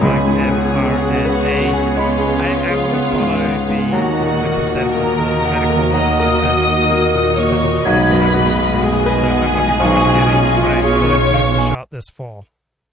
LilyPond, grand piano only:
\new Staff \with { instrumentName = "Grand piano" } { \time 4/4 \key cis \mixolydian \tempo 4 = 61 cis,16 gis,16 b16 cis'16 gis'16 b'16 cis''16 gis''16 cis''16 gis''16 cis''16 gis'16 b16 gis,16 b16 gis,16 | dis,16 ais,16 ais16 fis'16 ais16 ais'16 fis''16 ais'16 fis''16 ais'16 fis''16 fis'16 ais16 ais,16 ais16 ais,16 | b,,16 fis,16 b16 fis'16 gis'16 b'16 fis''16 gis''16 b,,16 b,16 cis'16 eis'16 gis'16 cis''16 eis''16 gis''16 | }